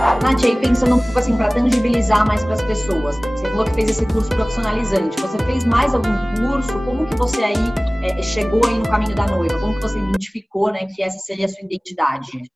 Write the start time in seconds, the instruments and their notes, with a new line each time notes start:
Already playing: grand piano F3 A3 F4 G4, analog synth pad A3 C4 F4
0.00 808-style bass C2, grand piano F5, synth bell F6
0.10 808-style bass F1
0.21 808-style bass A1, grand piano F3 A4, kick, closed hi-hat
0.27 closed hi-hat
0.32 closed hi-hat
0.37 closed hi-hat
0.43 grand piano A3 G4, finger snap, snare
0.64 808-style bass F1, grand piano C4 F4, kick, snare, closed hi-hat
0.75 closed hi-hat
0.86 808-style bass A1, analog synth pad A3 C4 E4, grand piano E5, kick, closed hi-hat, crash
1.18 closed hi-hat
1.50 grand piano D5, closed hi-hat
1.72 grand piano C5, finger snap, snare, closed hi-hat
1.94 808-style bass A1, grand piano E5, kick, closed hi-hat
2.15 closed hi-hat
2.26 808-style bass E2, kick
2.37 grand piano C5, closed hi-hat
2.58 808-style bass G1, analog synth pad B3 D4 G4, grand piano B4, closed hi-hat
2.91 closed hi-hat
3.12 808-style bass A1
3.23 grand piano C5, cross-stick, closed hi-hat
3.39 808-style bass G1
3.45 grand piano B4
3.66 808-style bass G1, grand piano A4, kick, closed hi-hat
3.74 closed hi-hat
3.81 closed hi-hat
3.88 finger snap, snare
3.99 808-style bass G1, kick
4.09 808-style bass G1, kick, open hi-hat
4.20 closed hi-hat
4.31 808-style bass E1, analog synth pad E3 E4 B4, grand piano B4, kick, closed hi-hat
4.63 closed hi-hat
4.96 grand piano A4, closed hi-hat
5.17 grand piano G4, finger snap, snare, closed hi-hat
5.39 808-style bass E2, grand piano B4, kick, closed hi-hat
5.61 closed hi-hat
5.71 808-style bass E1, kick
5.82 grand piano G4, closed hi-hat
5.93 808-style bass E2
6.04 808-style bass F1, analog synth pad A3 C4 F4, grand piano F4, closed hi-hat
6.36 closed hi-hat
6.69 grand piano G4, cross-stick, closed hi-hat
6.90 808-style bass C2
7.01 808-style bass F1
7.12 808-style bass A1, grand piano A4, kick, closed hi-hat
7.17 closed hi-hat
7.23 closed hi-hat
7.28 closed hi-hat
7.33 grand piano G4, finger snap, snare
7.55 808-style bass F1, grand piano F4, kick, snare, closed hi-hat
7.66 closed hi-hat
7.76 808-style bass A1, analog synth pad C4 E4, grand piano E5, kick, closed hi-hat
8.09 closed hi-hat
8.41 grand piano D5, closed hi-hat
8.63 grand piano C5, finger snap, snare, closed hi-hat
8.84 808-style bass A1, grand piano E5, kick, closed hi-hat
9.06 closed hi-hat
9.17 808-style bass E2, kick
9.28 grand piano C5, closed hi-hat
9.49 808-style bass G1, analog synth pad B3 D4 G4, grand piano B4, closed hi-hat
9.82 closed hi-hat
10.03 808-style bass A1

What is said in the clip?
Nath, aí pensando um pouco assim, para tangibilizar mais para as pessoas, você falou que fez esse curso profissionalizante, você fez mais algum curso? Como que você aí é, chegou aí no caminho da noiva? Como que você identificou, né, que essa seria a sua identidade?